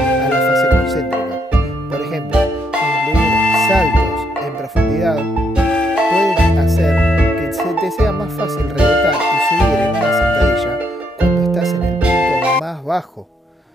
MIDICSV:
0, 0, Header, 1, 6, 480
1, 0, Start_track
1, 0, Key_signature, -1, "minor"
1, 0, Tempo, 807537
1, 907, Time_signature, 4, 2, 24, 8
1, 7488, End_track
2, 0, Start_track
2, 0, Title_t, "Quena"
2, 0, Program_c, 0, 77
2, 0, Note_on_c, 0, 79, 119
2, 187, Note_on_c, 0, 77, 93
2, 196, Note_off_c, 0, 79, 0
2, 667, Note_off_c, 0, 77, 0
2, 1391, Note_on_c, 0, 79, 94
2, 1445, Note_off_c, 0, 79, 0
2, 1637, Note_on_c, 0, 81, 100
2, 1856, Note_off_c, 0, 81, 0
2, 1876, Note_on_c, 0, 81, 116
2, 2569, Note_off_c, 0, 81, 0
2, 3309, Note_on_c, 0, 79, 100
2, 3549, Note_on_c, 0, 81, 110
2, 3558, Note_off_c, 0, 79, 0
2, 3789, Note_off_c, 0, 81, 0
2, 3793, Note_on_c, 0, 81, 113
2, 3847, Note_off_c, 0, 81, 0
2, 4044, Note_on_c, 0, 76, 90
2, 4493, Note_off_c, 0, 76, 0
2, 5224, Note_on_c, 0, 77, 95
2, 5431, Note_on_c, 0, 84, 80
2, 5440, Note_off_c, 0, 77, 0
2, 5469, Note_on_c, 0, 81, 108
2, 5478, Note_off_c, 0, 84, 0
2, 5706, Note_on_c, 0, 79, 113
2, 5715, Note_off_c, 0, 81, 0
2, 5901, Note_off_c, 0, 79, 0
2, 5905, Note_on_c, 0, 79, 65
2, 5956, Note_on_c, 0, 77, 93
2, 5965, Note_off_c, 0, 79, 0
2, 6433, Note_off_c, 0, 77, 0
2, 7167, Note_on_c, 0, 81, 97
2, 7383, Note_off_c, 0, 81, 0
2, 7402, Note_on_c, 0, 84, 109
2, 7488, Note_off_c, 0, 84, 0
2, 7488, End_track
3, 0, Start_track
3, 0, Title_t, "Pan flute"
3, 0, Program_c, 1, 75
3, 0, Note_on_c, 1, 72, 83
3, 188, Note_off_c, 1, 72, 0
3, 188, Note_on_c, 1, 72, 73
3, 668, Note_off_c, 1, 72, 0
3, 1385, Note_on_c, 1, 74, 88
3, 1439, Note_off_c, 1, 74, 0
3, 1625, Note_on_c, 1, 77, 84
3, 1850, Note_off_c, 1, 77, 0
3, 1867, Note_on_c, 1, 77, 91
3, 2564, Note_off_c, 1, 77, 0
3, 3302, Note_on_c, 1, 73, 83
3, 3540, Note_on_c, 1, 76, 88
3, 3549, Note_off_c, 1, 73, 0
3, 3777, Note_off_c, 1, 76, 0
3, 3781, Note_on_c, 1, 76, 90
3, 3836, Note_off_c, 1, 76, 0
3, 4016, Note_on_c, 1, 73, 70
3, 4479, Note_off_c, 1, 73, 0
3, 5219, Note_on_c, 1, 74, 86
3, 5421, Note_on_c, 1, 81, 70
3, 5430, Note_off_c, 1, 74, 0
3, 5464, Note_on_c, 1, 77, 90
3, 5473, Note_off_c, 1, 81, 0
3, 5706, Note_on_c, 1, 74, 84
3, 5715, Note_off_c, 1, 77, 0
3, 5901, Note_off_c, 1, 74, 0
3, 5905, Note_on_c, 1, 76, 56
3, 5949, Note_on_c, 1, 74, 75
3, 5958, Note_off_c, 1, 76, 0
3, 6430, Note_off_c, 1, 74, 0
3, 7158, Note_on_c, 1, 77, 91
3, 7378, Note_off_c, 1, 77, 0
3, 7388, Note_on_c, 1, 79, 91
3, 7488, Note_off_c, 1, 79, 0
3, 7488, End_track
4, 0, Start_track
4, 0, Title_t, "Charango"
4, 0, Program_c, 2, 24
4, 0, Note_on_c, 2, 69, 83
4, 0, Note_on_c, 2, 72, 89
4, 0, Note_on_c, 2, 77, 88
4, 172, Note_off_c, 2, 69, 0
4, 179, Note_on_c, 2, 69, 69
4, 180, Note_off_c, 2, 72, 0
4, 185, Note_off_c, 2, 77, 0
4, 187, Note_on_c, 2, 72, 68
4, 192, Note_on_c, 2, 77, 75
4, 295, Note_off_c, 2, 77, 0
4, 302, Note_off_c, 2, 72, 0
4, 302, Note_on_c, 2, 77, 64
4, 303, Note_off_c, 2, 69, 0
4, 309, Note_on_c, 2, 72, 50
4, 413, Note_off_c, 2, 72, 0
4, 415, Note_off_c, 2, 77, 0
4, 419, Note_on_c, 2, 69, 80
4, 420, Note_on_c, 2, 72, 82
4, 422, Note_on_c, 2, 77, 88
4, 653, Note_off_c, 2, 69, 0
4, 659, Note_off_c, 2, 72, 0
4, 660, Note_on_c, 2, 69, 59
4, 663, Note_off_c, 2, 77, 0
4, 666, Note_on_c, 2, 72, 62
4, 670, Note_on_c, 2, 77, 63
4, 773, Note_off_c, 2, 77, 0
4, 780, Note_on_c, 2, 77, 68
4, 782, Note_off_c, 2, 72, 0
4, 784, Note_off_c, 2, 69, 0
4, 789, Note_on_c, 2, 72, 53
4, 901, Note_off_c, 2, 77, 0
4, 901, Note_on_c, 2, 69, 82
4, 906, Note_on_c, 2, 74, 98
4, 908, Note_off_c, 2, 72, 0
4, 908, Note_on_c, 2, 77, 96
4, 1131, Note_off_c, 2, 69, 0
4, 1134, Note_off_c, 2, 74, 0
4, 1138, Note_on_c, 2, 69, 73
4, 1140, Note_off_c, 2, 77, 0
4, 1141, Note_on_c, 2, 74, 78
4, 1147, Note_on_c, 2, 77, 82
4, 1250, Note_off_c, 2, 77, 0
4, 1258, Note_on_c, 2, 77, 57
4, 1263, Note_off_c, 2, 69, 0
4, 1263, Note_off_c, 2, 74, 0
4, 1270, Note_on_c, 2, 74, 46
4, 1374, Note_off_c, 2, 74, 0
4, 1375, Note_on_c, 2, 69, 66
4, 1377, Note_off_c, 2, 77, 0
4, 1381, Note_on_c, 2, 74, 70
4, 1384, Note_on_c, 2, 77, 75
4, 1615, Note_off_c, 2, 69, 0
4, 1619, Note_off_c, 2, 74, 0
4, 1622, Note_on_c, 2, 69, 56
4, 1626, Note_off_c, 2, 77, 0
4, 1626, Note_on_c, 2, 74, 62
4, 1632, Note_on_c, 2, 77, 75
4, 1741, Note_off_c, 2, 77, 0
4, 1745, Note_off_c, 2, 69, 0
4, 1747, Note_off_c, 2, 74, 0
4, 1749, Note_on_c, 2, 77, 50
4, 1754, Note_on_c, 2, 74, 42
4, 1864, Note_off_c, 2, 74, 0
4, 1864, Note_on_c, 2, 69, 79
4, 1866, Note_off_c, 2, 77, 0
4, 1872, Note_on_c, 2, 74, 82
4, 1873, Note_on_c, 2, 77, 88
4, 2094, Note_off_c, 2, 69, 0
4, 2099, Note_off_c, 2, 74, 0
4, 2101, Note_on_c, 2, 69, 63
4, 2102, Note_off_c, 2, 77, 0
4, 2107, Note_on_c, 2, 74, 67
4, 2109, Note_on_c, 2, 77, 70
4, 2225, Note_off_c, 2, 69, 0
4, 2225, Note_off_c, 2, 77, 0
4, 2228, Note_off_c, 2, 74, 0
4, 2232, Note_on_c, 2, 77, 59
4, 2237, Note_on_c, 2, 74, 47
4, 2347, Note_off_c, 2, 74, 0
4, 2349, Note_off_c, 2, 77, 0
4, 2350, Note_on_c, 2, 69, 81
4, 2354, Note_on_c, 2, 74, 84
4, 2356, Note_on_c, 2, 77, 98
4, 2587, Note_off_c, 2, 69, 0
4, 2590, Note_off_c, 2, 74, 0
4, 2592, Note_off_c, 2, 77, 0
4, 2594, Note_on_c, 2, 69, 64
4, 2597, Note_on_c, 2, 74, 64
4, 2603, Note_on_c, 2, 77, 63
4, 2696, Note_off_c, 2, 77, 0
4, 2703, Note_on_c, 2, 77, 59
4, 2708, Note_off_c, 2, 74, 0
4, 2711, Note_off_c, 2, 69, 0
4, 2715, Note_on_c, 2, 74, 51
4, 2826, Note_off_c, 2, 77, 0
4, 2829, Note_off_c, 2, 74, 0
4, 2830, Note_on_c, 2, 76, 89
4, 2831, Note_on_c, 2, 73, 77
4, 2834, Note_on_c, 2, 69, 93
4, 2835, Note_on_c, 2, 64, 89
4, 2835, Note_on_c, 2, 81, 84
4, 3064, Note_off_c, 2, 76, 0
4, 3065, Note_off_c, 2, 64, 0
4, 3070, Note_off_c, 2, 73, 0
4, 3071, Note_off_c, 2, 69, 0
4, 3071, Note_on_c, 2, 76, 67
4, 3072, Note_off_c, 2, 81, 0
4, 3073, Note_on_c, 2, 64, 68
4, 3078, Note_on_c, 2, 69, 78
4, 3080, Note_on_c, 2, 81, 79
4, 3181, Note_off_c, 2, 81, 0
4, 3185, Note_off_c, 2, 69, 0
4, 3186, Note_off_c, 2, 76, 0
4, 3188, Note_on_c, 2, 81, 57
4, 3189, Note_off_c, 2, 64, 0
4, 3193, Note_on_c, 2, 69, 56
4, 3196, Note_on_c, 2, 64, 47
4, 3309, Note_off_c, 2, 81, 0
4, 3310, Note_off_c, 2, 64, 0
4, 3311, Note_off_c, 2, 69, 0
4, 3312, Note_on_c, 2, 73, 68
4, 3316, Note_on_c, 2, 76, 78
4, 3317, Note_on_c, 2, 64, 81
4, 3318, Note_on_c, 2, 69, 78
4, 3319, Note_on_c, 2, 81, 83
4, 3539, Note_off_c, 2, 76, 0
4, 3541, Note_off_c, 2, 64, 0
4, 3547, Note_on_c, 2, 76, 54
4, 3548, Note_off_c, 2, 69, 0
4, 3548, Note_on_c, 2, 64, 66
4, 3549, Note_off_c, 2, 81, 0
4, 3551, Note_off_c, 2, 73, 0
4, 3555, Note_on_c, 2, 69, 66
4, 3556, Note_on_c, 2, 81, 73
4, 3656, Note_off_c, 2, 81, 0
4, 3661, Note_off_c, 2, 76, 0
4, 3662, Note_off_c, 2, 69, 0
4, 3664, Note_off_c, 2, 64, 0
4, 3664, Note_on_c, 2, 81, 53
4, 3670, Note_on_c, 2, 69, 44
4, 3671, Note_on_c, 2, 64, 41
4, 3777, Note_off_c, 2, 64, 0
4, 3777, Note_off_c, 2, 69, 0
4, 3778, Note_off_c, 2, 81, 0
4, 3780, Note_on_c, 2, 73, 82
4, 3784, Note_on_c, 2, 64, 90
4, 3784, Note_on_c, 2, 69, 90
4, 3784, Note_on_c, 2, 76, 82
4, 3786, Note_on_c, 2, 81, 92
4, 4014, Note_off_c, 2, 76, 0
4, 4018, Note_off_c, 2, 64, 0
4, 4020, Note_off_c, 2, 69, 0
4, 4021, Note_on_c, 2, 76, 64
4, 4022, Note_off_c, 2, 81, 0
4, 4025, Note_off_c, 2, 73, 0
4, 4025, Note_on_c, 2, 64, 61
4, 4027, Note_on_c, 2, 69, 63
4, 4029, Note_on_c, 2, 81, 64
4, 4138, Note_off_c, 2, 81, 0
4, 4143, Note_off_c, 2, 69, 0
4, 4143, Note_off_c, 2, 76, 0
4, 4145, Note_off_c, 2, 64, 0
4, 4145, Note_on_c, 2, 81, 53
4, 4150, Note_on_c, 2, 69, 56
4, 4153, Note_on_c, 2, 64, 49
4, 4261, Note_off_c, 2, 64, 0
4, 4263, Note_off_c, 2, 81, 0
4, 4264, Note_off_c, 2, 69, 0
4, 4266, Note_on_c, 2, 73, 78
4, 4266, Note_on_c, 2, 76, 82
4, 4268, Note_on_c, 2, 64, 85
4, 4270, Note_on_c, 2, 81, 83
4, 4271, Note_on_c, 2, 69, 89
4, 4496, Note_off_c, 2, 64, 0
4, 4496, Note_off_c, 2, 76, 0
4, 4499, Note_off_c, 2, 69, 0
4, 4500, Note_off_c, 2, 81, 0
4, 4503, Note_on_c, 2, 64, 62
4, 4504, Note_on_c, 2, 76, 62
4, 4506, Note_on_c, 2, 69, 61
4, 4507, Note_on_c, 2, 81, 62
4, 4508, Note_off_c, 2, 73, 0
4, 4613, Note_off_c, 2, 81, 0
4, 4617, Note_off_c, 2, 69, 0
4, 4618, Note_off_c, 2, 76, 0
4, 4620, Note_off_c, 2, 64, 0
4, 4620, Note_on_c, 2, 81, 71
4, 4624, Note_on_c, 2, 69, 57
4, 4627, Note_on_c, 2, 64, 51
4, 4735, Note_off_c, 2, 69, 0
4, 4740, Note_off_c, 2, 64, 0
4, 4743, Note_on_c, 2, 69, 86
4, 4745, Note_off_c, 2, 81, 0
4, 4747, Note_on_c, 2, 74, 95
4, 4751, Note_on_c, 2, 77, 88
4, 4975, Note_off_c, 2, 69, 0
4, 4978, Note_off_c, 2, 74, 0
4, 4982, Note_on_c, 2, 69, 78
4, 4983, Note_off_c, 2, 77, 0
4, 4986, Note_on_c, 2, 74, 82
4, 4990, Note_on_c, 2, 77, 72
4, 5088, Note_off_c, 2, 77, 0
4, 5095, Note_on_c, 2, 77, 63
4, 5096, Note_off_c, 2, 74, 0
4, 5103, Note_on_c, 2, 74, 43
4, 5106, Note_off_c, 2, 69, 0
4, 5215, Note_off_c, 2, 74, 0
4, 5220, Note_off_c, 2, 77, 0
4, 5221, Note_on_c, 2, 69, 70
4, 5222, Note_on_c, 2, 74, 77
4, 5228, Note_on_c, 2, 77, 85
4, 5455, Note_off_c, 2, 69, 0
4, 5462, Note_off_c, 2, 74, 0
4, 5463, Note_on_c, 2, 69, 69
4, 5465, Note_off_c, 2, 77, 0
4, 5469, Note_on_c, 2, 74, 62
4, 5472, Note_on_c, 2, 77, 72
4, 5577, Note_off_c, 2, 77, 0
4, 5584, Note_on_c, 2, 77, 51
4, 5586, Note_off_c, 2, 69, 0
4, 5587, Note_off_c, 2, 74, 0
4, 5594, Note_on_c, 2, 74, 43
4, 5699, Note_off_c, 2, 74, 0
4, 5703, Note_off_c, 2, 77, 0
4, 5704, Note_on_c, 2, 69, 83
4, 5706, Note_on_c, 2, 74, 90
4, 5710, Note_on_c, 2, 77, 90
4, 5940, Note_off_c, 2, 69, 0
4, 5947, Note_on_c, 2, 69, 64
4, 5948, Note_off_c, 2, 74, 0
4, 5950, Note_off_c, 2, 77, 0
4, 5956, Note_on_c, 2, 74, 77
4, 5958, Note_on_c, 2, 77, 74
4, 6060, Note_off_c, 2, 77, 0
4, 6067, Note_on_c, 2, 77, 63
4, 6068, Note_off_c, 2, 74, 0
4, 6069, Note_off_c, 2, 69, 0
4, 6075, Note_on_c, 2, 74, 53
4, 6182, Note_on_c, 2, 69, 86
4, 6184, Note_off_c, 2, 74, 0
4, 6184, Note_off_c, 2, 77, 0
4, 6191, Note_on_c, 2, 74, 86
4, 6191, Note_on_c, 2, 77, 93
4, 6413, Note_off_c, 2, 69, 0
4, 6415, Note_off_c, 2, 74, 0
4, 6417, Note_off_c, 2, 77, 0
4, 6420, Note_on_c, 2, 69, 60
4, 6422, Note_on_c, 2, 74, 60
4, 6424, Note_on_c, 2, 77, 73
4, 6531, Note_off_c, 2, 77, 0
4, 6539, Note_on_c, 2, 77, 64
4, 6540, Note_off_c, 2, 74, 0
4, 6545, Note_off_c, 2, 69, 0
4, 6547, Note_on_c, 2, 74, 50
4, 6654, Note_off_c, 2, 77, 0
4, 6654, Note_on_c, 2, 69, 84
4, 6655, Note_off_c, 2, 74, 0
4, 6658, Note_on_c, 2, 72, 88
4, 6661, Note_on_c, 2, 77, 95
4, 6893, Note_off_c, 2, 69, 0
4, 6896, Note_off_c, 2, 72, 0
4, 6900, Note_on_c, 2, 69, 70
4, 6903, Note_off_c, 2, 77, 0
4, 6903, Note_on_c, 2, 72, 77
4, 6910, Note_on_c, 2, 77, 80
4, 7014, Note_off_c, 2, 77, 0
4, 7021, Note_on_c, 2, 77, 60
4, 7024, Note_off_c, 2, 72, 0
4, 7025, Note_off_c, 2, 69, 0
4, 7031, Note_on_c, 2, 72, 47
4, 7134, Note_off_c, 2, 72, 0
4, 7136, Note_off_c, 2, 77, 0
4, 7138, Note_on_c, 2, 69, 78
4, 7141, Note_on_c, 2, 72, 76
4, 7143, Note_on_c, 2, 77, 88
4, 7372, Note_off_c, 2, 69, 0
4, 7376, Note_off_c, 2, 72, 0
4, 7379, Note_on_c, 2, 69, 59
4, 7383, Note_off_c, 2, 77, 0
4, 7383, Note_on_c, 2, 72, 63
4, 7390, Note_on_c, 2, 77, 65
4, 7488, Note_off_c, 2, 69, 0
4, 7488, Note_off_c, 2, 72, 0
4, 7488, Note_off_c, 2, 77, 0
4, 7488, End_track
5, 0, Start_track
5, 0, Title_t, "Nylon-string guitar"
5, 0, Program_c, 3, 24
5, 0, Note_on_c, 3, 48, 74
5, 415, Note_off_c, 3, 48, 0
5, 427, Note_on_c, 3, 60, 55
5, 429, Note_on_c, 3, 65, 47
5, 433, Note_on_c, 3, 69, 56
5, 812, Note_off_c, 3, 60, 0
5, 812, Note_off_c, 3, 65, 0
5, 815, Note_off_c, 3, 69, 0
5, 901, Note_on_c, 3, 50, 80
5, 1370, Note_off_c, 3, 50, 0
5, 1387, Note_on_c, 3, 65, 44
5, 1389, Note_on_c, 3, 62, 51
5, 1393, Note_on_c, 3, 69, 56
5, 1772, Note_off_c, 3, 65, 0
5, 1773, Note_off_c, 3, 62, 0
5, 1774, Note_off_c, 3, 69, 0
5, 1868, Note_on_c, 3, 45, 75
5, 2334, Note_off_c, 3, 45, 0
5, 2346, Note_on_c, 3, 62, 48
5, 2351, Note_on_c, 3, 65, 45
5, 2352, Note_on_c, 3, 69, 52
5, 2731, Note_off_c, 3, 62, 0
5, 2734, Note_off_c, 3, 65, 0
5, 2734, Note_off_c, 3, 69, 0
5, 2825, Note_on_c, 3, 45, 75
5, 3293, Note_off_c, 3, 45, 0
5, 3308, Note_on_c, 3, 61, 51
5, 3312, Note_on_c, 3, 64, 45
5, 3314, Note_on_c, 3, 69, 54
5, 3692, Note_off_c, 3, 61, 0
5, 3695, Note_off_c, 3, 64, 0
5, 3695, Note_off_c, 3, 69, 0
5, 3791, Note_on_c, 3, 40, 72
5, 4256, Note_off_c, 3, 40, 0
5, 4267, Note_on_c, 3, 61, 54
5, 4271, Note_on_c, 3, 64, 47
5, 4276, Note_on_c, 3, 69, 56
5, 4652, Note_off_c, 3, 61, 0
5, 4655, Note_off_c, 3, 64, 0
5, 4658, Note_off_c, 3, 69, 0
5, 4751, Note_on_c, 3, 50, 81
5, 5216, Note_off_c, 3, 50, 0
5, 5224, Note_on_c, 3, 62, 46
5, 5228, Note_on_c, 3, 65, 45
5, 5229, Note_on_c, 3, 69, 58
5, 5611, Note_off_c, 3, 62, 0
5, 5612, Note_off_c, 3, 65, 0
5, 5612, Note_off_c, 3, 69, 0
5, 5700, Note_on_c, 3, 45, 73
5, 6170, Note_off_c, 3, 45, 0
5, 6180, Note_on_c, 3, 62, 50
5, 6184, Note_on_c, 3, 65, 49
5, 6186, Note_on_c, 3, 69, 55
5, 6568, Note_off_c, 3, 62, 0
5, 6570, Note_off_c, 3, 65, 0
5, 6572, Note_off_c, 3, 69, 0
5, 6663, Note_on_c, 3, 53, 79
5, 7132, Note_off_c, 3, 53, 0
5, 7147, Note_on_c, 3, 60, 52
5, 7148, Note_on_c, 3, 65, 47
5, 7148, Note_on_c, 3, 69, 55
5, 7488, Note_off_c, 3, 60, 0
5, 7488, Note_off_c, 3, 65, 0
5, 7488, Note_off_c, 3, 69, 0
5, 7488, End_track
6, 0, Start_track
6, 0, Title_t, "Bombo"
6, 426, Note_on_c, 9, 43, 96
6, 485, Note_off_c, 9, 43, 0
6, 670, Note_on_c, 9, 37, 64
6, 729, Note_off_c, 9, 37, 0
6, 909, Note_on_c, 9, 43, 87
6, 969, Note_off_c, 9, 43, 0
6, 1390, Note_on_c, 9, 43, 82
6, 1449, Note_off_c, 9, 43, 0
6, 1627, Note_on_c, 9, 37, 65
6, 1686, Note_off_c, 9, 37, 0
6, 1864, Note_on_c, 9, 43, 81
6, 1923, Note_off_c, 9, 43, 0
6, 2104, Note_on_c, 9, 37, 55
6, 2164, Note_off_c, 9, 37, 0
6, 2226, Note_on_c, 9, 43, 66
6, 2285, Note_off_c, 9, 43, 0
6, 2342, Note_on_c, 9, 43, 88
6, 2402, Note_off_c, 9, 43, 0
6, 2592, Note_on_c, 9, 37, 60
6, 2651, Note_off_c, 9, 37, 0
6, 2831, Note_on_c, 9, 43, 74
6, 2890, Note_off_c, 9, 43, 0
6, 3191, Note_on_c, 9, 43, 57
6, 3250, Note_off_c, 9, 43, 0
6, 3309, Note_on_c, 9, 43, 74
6, 3369, Note_off_c, 9, 43, 0
6, 3552, Note_on_c, 9, 37, 64
6, 3611, Note_off_c, 9, 37, 0
6, 3794, Note_on_c, 9, 43, 77
6, 3854, Note_off_c, 9, 43, 0
6, 4155, Note_on_c, 9, 43, 64
6, 4215, Note_off_c, 9, 43, 0
6, 4277, Note_on_c, 9, 43, 85
6, 4337, Note_off_c, 9, 43, 0
6, 4516, Note_on_c, 9, 37, 65
6, 4575, Note_off_c, 9, 37, 0
6, 4751, Note_on_c, 9, 43, 76
6, 4811, Note_off_c, 9, 43, 0
6, 5107, Note_on_c, 9, 43, 58
6, 5166, Note_off_c, 9, 43, 0
6, 5227, Note_on_c, 9, 43, 78
6, 5286, Note_off_c, 9, 43, 0
6, 5469, Note_on_c, 9, 37, 59
6, 5529, Note_off_c, 9, 37, 0
6, 5712, Note_on_c, 9, 43, 77
6, 5771, Note_off_c, 9, 43, 0
6, 5950, Note_on_c, 9, 37, 54
6, 6009, Note_off_c, 9, 37, 0
6, 6069, Note_on_c, 9, 43, 56
6, 6129, Note_off_c, 9, 43, 0
6, 6188, Note_on_c, 9, 43, 78
6, 6247, Note_off_c, 9, 43, 0
6, 6667, Note_on_c, 9, 43, 66
6, 6726, Note_off_c, 9, 43, 0
6, 7029, Note_on_c, 9, 43, 57
6, 7088, Note_off_c, 9, 43, 0
6, 7145, Note_on_c, 9, 43, 74
6, 7205, Note_off_c, 9, 43, 0
6, 7383, Note_on_c, 9, 37, 56
6, 7443, Note_off_c, 9, 37, 0
6, 7488, End_track
0, 0, End_of_file